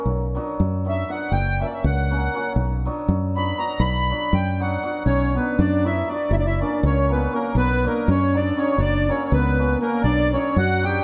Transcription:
0.00 0.11 F#3 medium
0.05 0.38 B1 medium
0.35 0.84 F#3 medium
0.35 0.50 B3 medium
0.35 0.51 D4 medium
0.35 0.51 F#4 medium
0.60 1.03 F#2 medium
0.85 1.07 F#3 medium
0.85 1.00 B3 medium
0.85 1.00 D4 medium
0.85 1.01 F#4 medium
0.89 1.11 E5 loud
1.08 1.36 F#3 medium
1.08 1.23 B3 medium
1.08 1.23 D4 soft
1.08 1.23 F#4 medium
1.08 1.33 F#5 medium
1.32 1.63 F#1 medium
1.32 1.62 G5 loud
1.60 2.09 F#3 medium
1.60 1.76 A#3 medium
1.60 1.76 C#4 medium
1.60 1.76 F#4 medium
1.60 1.67 E5 medium
1.67 1.73 D5 medium
1.73 1.84 E5 medium
1.84 2.27 C#2 loud
1.84 2.53 F#5 medium
2.11 2.33 F#3 medium
2.11 2.25 A#3 medium
2.11 2.25 C#4 medium
2.11 2.26 F#4 medium
2.34 2.61 F#3 medium
2.34 2.48 A#3 medium
2.34 2.49 C#4 medium
2.34 2.49 F#4 medium
2.56 2.88 B1 medium
2.85 3.34 F#3 medium
2.85 3.01 B3 medium
2.85 3.01 D4 medium
2.85 3.01 F#4 medium
3.08 3.52 F#2 loud
3.36 3.57 F#3 medium
3.36 3.51 B3 medium
3.36 3.51 D4 medium
3.36 3.51 F#4 medium
3.36 3.59 B5 loud
3.58 3.86 F#3 medium
3.58 3.73 B3 medium
3.58 3.73 D4 medium
3.58 3.73 F#4 medium
3.58 3.82 A#5 loud
3.80 4.12 B1 medium
3.80 4.35 B5 loud
4.10 4.59 F#3 medium
4.10 4.25 B3 soft
4.10 4.26 D4 medium
4.10 4.26 F#4 medium
4.33 4.76 F#2 loud
4.33 4.62 G5 medium
4.60 4.81 F#3 medium
4.60 4.75 B3 medium
4.60 4.75 D4 medium
4.60 4.75 F#4 medium
4.60 5.03 F#5 medium
4.83 5.11 F#3 medium
4.83 4.97 B3 medium
4.83 4.98 D4 medium
4.83 4.98 F#4 medium
5.05 5.38 B1 medium
5.05 5.33 C#4 medium
5.05 5.36 C#5 loud
5.34 5.83 F#3 medium
5.34 5.50 B3 soft
5.34 5.57 B3 medium
5.34 5.50 D4 medium
5.34 5.50 F#4 medium
5.34 5.60 B4 medium
5.58 6.02 F#2 medium
5.58 5.83 D4 medium
5.58 5.87 D5 medium
5.84 6.06 F#3 medium
5.84 5.99 B3 medium
5.84 6.00 D4 medium
5.84 6.07 E4 medium
5.84 6.00 F#4 medium
5.84 6.09 E5 medium
6.08 6.36 F#3 medium
6.08 6.22 B3 medium
6.08 6.23 D4 medium
6.08 6.30 D4 medium
6.08 6.23 F#4 medium
6.08 6.32 D5 medium
6.31 6.62 F#1 loud
6.31 6.35 E4 medium
6.31 6.36 E5 loud
6.38 6.45 D4 medium
6.38 6.46 D5 loud
6.46 6.60 E4 medium
6.46 6.60 E5 loud
6.60 7.08 F#3 medium
6.60 6.75 A#3 medium
6.60 6.75 C#4 medium
6.60 6.83 D4 medium
6.60 6.76 F#4 medium
6.60 6.84 D5 medium
6.83 7.26 C#2 medium
6.83 7.10 C#4 medium
6.83 7.12 C#5 medium
7.09 7.30 F#3 medium
7.09 7.24 A#3 medium
7.09 7.32 B3 medium
7.09 7.24 C#4 medium
7.09 7.24 F#4 medium
7.09 7.34 B4 medium
7.32 7.60 F#3 medium
7.32 7.47 A#3 medium
7.32 7.54 A#3 medium
7.32 7.47 C#4 medium
7.32 7.47 F#4 medium
7.32 7.56 A#4 medium
7.55 7.87 B1 medium
7.55 7.83 B3 medium
7.55 7.86 B4 loud
7.84 8.33 F#3 medium
7.84 8.07 A#3 medium
7.84 7.99 B3 medium
7.84 7.99 D4 medium
7.84 8.00 F#4 medium
7.84 8.10 A#4 medium
8.08 8.51 F#2 medium
8.08 8.33 C#4 medium
8.08 8.36 C#5 loud
8.34 8.55 F#3 medium
8.34 8.48 B3 medium
8.34 8.49 D4 medium
8.34 8.57 D4 medium
8.34 8.49 F#4 medium
8.34 8.59 D5 medium
8.57 8.84 F#3 medium
8.57 8.71 B3 medium
8.57 8.78 C#4 medium
8.57 8.71 D4 medium
8.57 8.72 F#4 medium
8.57 8.81 C#5 medium
8.78 9.10 F#1 medium
8.78 9.07 D4 medium
8.78 9.11 D5 loud
9.08 9.57 F#3 medium
9.08 9.24 A#3 medium
9.08 9.24 C#4 medium
9.08 9.24 F#4 medium
9.08 9.24 C#5 medium
9.24 9.31 C#4 medium
9.24 9.32 C#5 medium
9.32 9.75 C#2 loud
9.32 9.78 B3 medium
9.32 9.78 B4 loud
9.58 9.80 F#3 medium
9.58 9.73 A#3 medium
9.58 9.73 C#4 medium
9.58 9.73 F#4 medium
9.81 10.09 F#3 medium
9.81 10.02 A#3 medium
9.81 9.95 A#3 medium
9.81 9.96 C#4 medium
9.81 9.96 F#4 medium
9.81 10.03 A#4 medium
10.03 10.35 B1 medium
10.03 10.31 D4 medium
10.03 10.31 D5 loud
10.33 10.81 F#3 medium
10.33 10.48 B3 medium
10.33 10.55 C#4 medium
10.33 10.48 D4 medium
10.33 10.48 F#4 medium
10.33 10.57 C#5 medium
10.56 10.99 F#2 medium
10.56 10.82 F#4 medium
10.56 10.85 F#5 loud
10.82 11.03 F#3 medium
10.82 10.97 B3 medium
10.82 10.97 D4 medium
10.82 10.97 F#4 medium
10.82 11.04 G4 medium
10.82 11.04 G5 loud

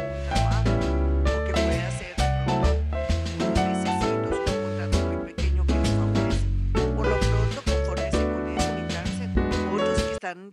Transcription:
0.00 0.33 C#2 medium
0.00 0.32 C#5 medium
0.00 0.30 E5 medium
0.31 0.79 A1 medium
0.31 1.06 E5 medium
0.31 1.05 G5 medium
0.31 kick soft
0.31 hi-hat pedal medium
0.36 snare medium
0.51 snare soft
0.65 1.23 G3 medium
0.65 1.23 B3 medium
0.65 1.24 C#4 medium
0.65 1.24 E4 medium
0.65 snare soft
0.81 1.25 C#2 medium
0.81 kick soft
0.81 snare soft
1.25 1.70 D2 medium
1.25 1.55 A4 medium
1.25 1.54 D5 medium
1.25 brush sweep medium
1.25 kick soft
1.25 snare soft
1.54 1.70 F#3 medium
1.54 1.71 A3 medium
1.54 1.71 C4 medium
1.54 1.71 E4 medium
1.54 1.99 C5 medium
1.54 1.97 E5 loud
1.54 snare medium
1.54 ride medium
1.71 1.99 B1 medium
1.71 hi-hat pedal medium
2.01 muted upright bass stroke soft
2.18 2.62 C2 medium
2.18 2.46 D5 medium
2.18 2.47 F#5 medium
2.18 kick soft
2.18 snare medium
2.18 hi-hat pedal medium
2.46 2.61 F#3 medium
2.46 2.62 A3 medium
2.46 2.62 C4 medium
2.46 2.62 E4 medium
2.46 2.63 F#5 medium
2.46 2.63 A5 medium
2.46 snare soft
2.63 3.08 D2 medium
2.63 2.70 A4 medium
2.63 2.70 D5 medium
2.63 brush sweep soft
2.63 kick soft
2.63 snare soft
2.93 3.37 C5 medium
2.93 3.36 E5 medium
3.09 3.53 E2 medium
3.09 kick soft
3.09 snare soft
3.25 snare soft
3.40 3.98 F#3 medium
3.40 3.98 A3 medium
3.40 3.98 C4 medium
3.40 3.99 E4 medium
3.40 snare soft
3.55 3.99 F#2 medium
3.55 3.84 D5 medium
3.55 3.85 F#5 loud
3.55 kick soft
3.55 snare medium
3.55 hi-hat pedal medium
3.85 4.00 F#5 medium
3.85 4.01 A5 medium
3.85 snare soft
4.00 4.28 A2 medium
4.00 4.29 G3 medium
4.00 4.29 B3 medium
4.00 4.29 C#4 medium
4.00 4.29 E4 medium
4.00 4.30 A4 medium
4.00 brush sweep soft
4.00 kick soft
4.00 snare soft
4.29 4.46 G4 medium
4.29 4.46 B4 medium
4.29 muted upright bass stroke soft
4.46 4.91 G2 medium
4.46 5.35 A4 medium
4.46 6.26 C#5 medium
4.46 kick soft
4.46 snare medium
4.46 hi-hat pedal medium
4.92 5.20 E2 medium
4.92 5.19 G3 medium
4.92 5.19 B3 medium
4.92 5.20 C#4 medium
4.92 5.20 E4 medium
4.92 kick soft
4.92 snare medium
4.92 hi-hat pedal medium
5.22 muted upright bass stroke soft
5.38 5.82 C#2 medium
5.38 brush sweep soft
5.38 kick soft
5.38 snare soft
5.68 6.11 G#3 medium
5.68 6.11 B3 medium
5.68 6.12 C#4 medium
5.68 6.12 E4 medium
5.68 snare soft
5.84 6.28 G#1 medium
5.84 kick soft
5.84 snare medium
5.84 hi-hat pedal medium
6.15 6.29 G3 medium
6.15 6.29 A#3 medium
6.15 6.29 C#4 medium
6.15 6.29 E4 medium
6.15 snare soft
6.30 6.74 F#1 medium
6.30 kick soft
6.30 snare soft
6.75 7.20 B1 medium
6.75 7.03 A3 medium
6.75 7.03 C#4 medium
6.75 7.03 D4 soft
6.75 6.83 F#4 medium
6.75 6.82 A4 medium
6.75 brush sweep soft
6.75 kick soft
6.75 snare soft
7.04 7.48 G4 medium
7.04 7.47 B4 loud
7.21 7.49 A1 medium
7.21 kick soft
7.21 snare medium
7.21 hi-hat pedal medium
7.51 snare soft
7.66 8.11 C#2 medium
7.66 7.95 A4 medium
7.66 7.95 C#5 medium
7.66 kick soft
7.66 snare medium
7.66 hi-hat pedal medium
7.97 8.03 C#5 medium
7.97 8.03 E5 medium
7.97 snare soft
8.12 8.57 D2 medium
8.12 8.83 A3 medium
8.12 8.83 B3 medium
8.12 8.83 D4 medium
8.12 8.83 F#4 medium
8.12 8.56 B4 medium
8.12 8.57 D5 medium
8.12 brush sweep soft
8.12 kick soft
8.12 snare soft
8.57 9.03 E2 medium
8.57 9.30 D5 medium
8.57 9.30 F#5 medium
8.57 kick soft
8.57 snare medium
8.57 hi-hat pedal medium
8.89 snare soft
9.05 9.49 F#2 medium
9.05 kick soft
9.05 snare soft
9.35 9.94 G#3 medium
9.35 9.94 B3 medium
9.35 9.94 D4 medium
9.35 9.94 F#4 medium
9.35 kick soft
9.51 9.95 E2 medium
9.51 9.79 G#4 medium
9.51 9.82 B4 medium
9.51 brush sweep soft
9.51 kick soft
9.51 snare soft
9.79 10.18 A4 medium
9.79 10.18 C#5 loud
9.97 10.18 D2 medium
9.97 kick soft
9.97 snare medium
9.97 hi-hat pedal medium

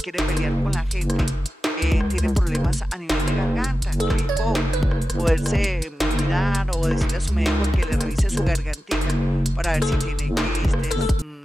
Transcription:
0.00 closed hi-hat medium
0.18 0.90 F#1 loud
0.18 snare loud
0.18 closed hi-hat medium
0.28 open hi-hat medium
0.37 cross-stick medium
0.37 closed hi-hat medium
0.73 closed hi-hat medium
0.91 1.44 F#1 loud
0.91 closed hi-hat medium
1.01 open hi-hat medium
1.10 cross-stick soft
1.10 closed hi-hat medium
1.19 kick medium
1.19 snare soft
1.28 closed hi-hat medium
1.46 closed hi-hat medium
1.64 snare loud
1.64 open hi-hat medium
1.82 2.17 C#2 loud
1.82 closed hi-hat medium
1.92 kick loud
2.01 cross-stick medium
2.10 open hi-hat medium
2.18 2.35 C#2 loud
2.18 cross-stick soft
2.18 closed hi-hat medium
2.28 open hi-hat soft
2.36 2.90 F#1 medium
2.36 kick loud
2.36 closed hi-hat medium
2.47 open hi-hat medium
2.55 cross-stick soft
2.55 closed hi-hat medium
2.65 kick medium
2.73 closed hi-hat medium
2.91 closed hi-hat medium
3.09 3.81 F#1 loud
3.09 snare loud
3.09 closed hi-hat medium
3.20 open hi-hat medium
3.28 cross-stick soft
3.28 closed hi-hat medium
3.64 closed hi-hat medium
3.82 4.35 F#1 loud
3.82 closed hi-hat medium
3.92 open hi-hat medium
4.00 4.51 A4 medium
4.00 closed hi-hat medium
4.10 kick medium
4.10 cross-stick medium
4.10 snare soft
4.18 closed hi-hat medium
4.29 4.34 C#5 medium
4.36 5.08 F#1 medium
4.36 4.43 C#5 medium
4.36 closed hi-hat medium
4.55 snare loud
4.55 open hi-hat medium
4.73 5.24 B4 medium
4.73 closed hi-hat medium
4.83 kick loud
4.91 cross-stick medium
5.02 open hi-hat medium
5.09 5.26 F#1 medium
5.09 cross-stick soft
5.09 closed hi-hat medium
5.20 open hi-hat soft
5.27 5.81 F#1 loud
5.27 kick loud
5.27 closed hi-hat medium
5.38 open hi-hat medium
5.46 cross-stick medium
5.46 closed hi-hat medium
5.55 kick medium
5.64 closed hi-hat medium
5.82 closed hi-hat medium
6.00 6.71 F#1 loud
6.00 snare loud
6.00 closed hi-hat medium
6.11 open hi-hat medium
6.19 cross-stick medium
6.19 closed hi-hat medium
6.55 closed hi-hat medium
6.73 7.26 F#1 loud
6.73 closed hi-hat medium
6.83 open hi-hat medium
6.91 cross-stick medium
7.01 kick medium
7.01 snare soft
7.09 closed hi-hat medium
7.27 7.81 C#2 loud
7.27 closed hi-hat medium
7.46 snare loud
7.46 open hi-hat medium
7.64 closed hi-hat medium
7.74 kick loud
7.82 8.17 F#1 loud
7.82 cross-stick medium
7.82 closed hi-hat soft
7.92 kick medium
7.92 open hi-hat medium
8.01 cross-stick soft
8.01 closed hi-hat medium
8.11 open hi-hat soft
8.18 8.72 F#1 loud
8.18 kick loud
8.18 closed hi-hat medium
8.29 open hi-hat medium
8.37 cross-stick medium
8.37 closed hi-hat medium
8.47 kick medium
8.55 closed hi-hat medium
8.73 closed hi-hat medium
8.91 9.63 F#1 loud
8.91 snare loud
8.91 closed hi-hat medium
9.01 open hi-hat medium
9.10 cross-stick medium
9.10 closed hi-hat medium
9.46 closed hi-hat medium
9.64 10.17 F#1 loud
9.64 closed hi-hat medium
9.74 open hi-hat medium
9.82 10.33 A4 medium
9.82 cross-stick medium
9.82 closed hi-hat medium
9.92 kick medium
9.92 snare soft
10.01 closed hi-hat medium
10.18 10.90 F#1 loud
10.18 closed hi-hat medium
10.37 snare loud
10.37 open hi-hat medium
10.55 closed hi-hat medium
10.65 kick loud
10.73 cross-stick medium
10.83 open hi-hat medium
10.91 11.08 F#1 loud
10.91 10.97 A4 medium
10.91 cross-stick soft
10.91 closed hi-hat medium
11.01 11.06 A4 medium
11.01 open hi-hat soft
11.09 11.22 F#1 loud
11.09 kick loud
11.09 closed hi-hat medium

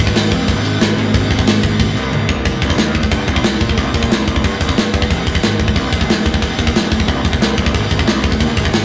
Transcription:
0.00 0.13 G#1 medium
0.07 kick medium
0.15 0.29 G#1 loud
0.15 snare loud
0.15 crash loud
0.32 0.46 F2 medium
0.32 kick medium
0.32 crash medium
0.48 0.62 G#1 medium
0.48 kick loud
0.48 crash medium
0.63 0.78 G#1 medium
0.63 crash medium
0.80 0.94 G#1 medium
0.80 snare loud
0.80 crash medium
0.96 1.11 G#1 medium
0.96 crash medium
1.14 1.28 G#1 medium
1.14 kick loud
1.14 crash medium
1.31 1.44 G#1 medium
1.31 kick medium
1.31 crash medium
1.39 kick medium
1.45 1.60 G#1 medium
1.45 snare loud
1.45 crash medium
1.63 1.77 G#1 medium
1.63 kick medium
1.63 crash medium
1.79 1.94 G#1 medium
1.79 kick loud
1.79 crash medium
1.95 2.10 C2 medium
1.95 crash medium
2.11 2.26 G#1 medium
2.11 high tom medium
2.29 2.43 C2 medium
2.29 kick medium
2.45 2.56 C2 medium
2.45 kick loud
2.45 crash medium
2.62 2.73 C2 medium
2.62 kick medium
2.62 crash medium
2.70 kick medium
2.77 3.00 D#2 medium
2.77 snare loud
2.77 crash medium
2.95 kick medium
2.95 crash medium
3.03 kick medium
3.12 3.23 G2 medium
3.12 kick medium
3.12 crash medium
3.28 3.39 C2 medium
3.28 kick medium
3.28 crash medium
3.36 kick medium
3.43 3.55 C2 medium
3.43 snare loud
3.43 crash medium
3.61 3.72 A#2 medium
3.61 kick medium
3.61 crash medium
3.69 kick medium
3.77 3.89 C2 medium
3.77 kick medium
3.77 crash medium
3.94 4.05 A#2 medium
3.94 kick medium
3.94 crash medium
4.03 kick medium
4.10 4.21 C2 medium
4.10 snare loud
4.10 crash medium
4.27 4.38 C2 medium
4.27 kick medium
4.27 crash medium
4.36 kick medium
4.44 4.55 G2 medium
4.44 kick medium
4.44 crash medium
4.61 4.72 C2 medium
4.61 kick medium
4.61 crash medium
4.69 kick medium
4.76 4.88 G2 medium
4.76 snare loud
4.76 crash medium
4.94 5.05 G2 loud
4.94 kick medium
4.94 crash medium
5.02 kick medium
5.10 5.21 F1 loud
5.10 kick medium
5.10 crash medium
5.27 5.38 F1 medium
5.27 kick medium
5.27 crash medium
5.35 kick medium
5.43 5.66 G#1 medium
5.43 snare loud
5.43 crash medium
5.59 kick medium
5.59 crash medium
5.68 kick medium
5.76 5.87 C2 medium
5.76 kick medium
5.76 crash medium
5.92 6.03 F1 medium
5.92 kick medium
5.92 crash medium
6.01 kick medium
6.08 6.20 F1 loud
6.08 snare loud
6.08 crash medium
6.25 6.37 D#2 medium
6.25 kick medium
6.25 crash medium
6.34 kick medium
6.42 6.53 F1 medium
6.42 kick medium
6.42 crash medium
6.59 6.70 D#2 medium
6.59 kick medium
6.59 crash medium
6.67 kick medium
6.74 6.86 F1 medium
6.74 snare loud
6.74 crash medium
6.92 7.03 F1 medium
6.92 kick medium
6.92 crash medium
7.00 kick medium
7.08 7.19 C2 medium
7.08 kick medium
7.08 crash medium
7.25 7.36 F1 medium
7.25 kick medium
7.25 crash medium
7.33 kick medium
7.40 7.52 C2 medium
7.40 snare loud
7.40 crash medium
7.58 7.69 C2 medium
7.58 kick medium
7.58 crash medium
7.66 kick medium
7.74 7.85 G#1 medium
7.74 kick medium
7.74 crash medium
7.91 8.02 G#1 medium
7.91 kick medium
7.91 crash medium
7.99 kick medium
8.07 8.30 C2 medium
8.07 snare loud
8.07 crash medium
8.24 kick medium
8.24 crash medium
8.32 kick medium
8.40 8.51 D#2 medium
8.40 kick medium
8.40 crash medium
8.57 8.68 G#1 medium
8.57 kick medium
8.57 crash medium
8.65 kick medium
8.73 8.85 G#1 medium
8.73 snare loud
8.73 crash medium

